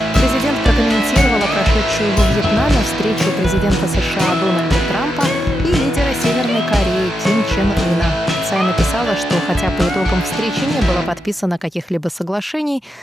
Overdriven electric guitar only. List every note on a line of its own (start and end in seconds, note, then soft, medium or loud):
0.00 0.14 A2 medium
0.00 0.14 E3 medium
0.00 0.13 A3 medium
0.15 0.64 A2 medium
0.15 0.64 E3 medium
0.15 0.65 A3 medium
0.66 1.40 D3 loud
0.66 1.41 A3 loud
0.66 1.41 D4 loud
1.42 1.66 D3 medium
1.42 1.66 A3 medium
1.42 1.65 D4 medium
1.67 2.41 A2 medium
1.67 2.42 E3 medium
1.67 2.41 A3 loud
2.42 2.67 E3 medium
2.42 2.66 A3 medium
2.46 2.68 A2 medium
2.66 3.92 E2 medium
2.66 3.93 B2 medium
2.66 3.94 E3 loud
3.94 4.19 B2 medium
3.94 4.23 E3 medium
3.98 4.18 E2 medium
4.19 4.68 E2 medium
4.19 4.69 B2 medium
4.19 4.73 E3 medium
4.70 5.96 E2 medium
4.70 5.97 B2 medium
4.70 5.95 E3 medium
5.97 6.21 E2 medium
5.97 6.22 B2 medium
5.97 6.21 E3 medium
6.23 6.72 E2 medium
6.23 6.72 B2 medium
6.23 6.73 E3 medium
6.73 7.99 A2 medium
6.73 8.00 E3 loud
6.77 8.01 A3 medium
8.02 8.26 A2 medium
8.02 8.27 E3 medium
8.02 8.25 A3 medium
8.27 8.76 A2 medium
8.27 8.77 E3 medium
8.31 8.78 A3 medium
8.78 10.04 D3 medium
8.78 10.05 A3 medium
8.78 10.04 D4 loud
10.05 10.30 A3 medium
10.05 10.29 D4 medium
10.10 10.29 D3 medium
10.30 10.80 D3 medium
10.30 10.81 A3 medium
10.34 10.82 D4 medium
10.81 11.02 E2 medium
10.81 11.02 B2 medium
10.81 11.03 E3 medium